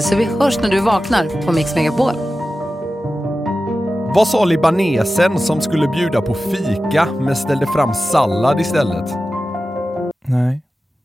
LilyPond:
<<
  \new Staff \with { instrumentName = "Felt piano" } { \time 4/4 \key ees \lydian \tempo 4 = 71 << { r1 | bes''8 r2. r8 | r4 c'''8 r2 r8 | } \\ { <d'' bes''>16 bes'16 d''16 bes''16 d''16 bes'16 d16 d''16 bes''16 bes'16 d''16 bes''16 d''16 bes'16 d16 d''16 | r16 bes'16 ees''16 bes''16 ees''16 bes'16 g16 ees''16 bes''16 bes'16 ees''16 bes''16 ees''16 bes'16 g16 ees''16 | a''16 c''16 f''16 a''8 f''16 c''16 f''16 a''16 c''16 f''16 a''16 c'''16 f''16 c''16 f''16 | } >> }
  \new Staff \with { instrumentName = "Felt piano" } { \clef bass \time 4/4 \key ees \lydian <g, d>16 bes8 r4 d16 bes16 d8 r4 d16 | g,16 bes8 r4 g16 g,16 bes8 r4 g16 | g,16 c'8 r4 f16 g,16 c'8 r4 f16 | }
>>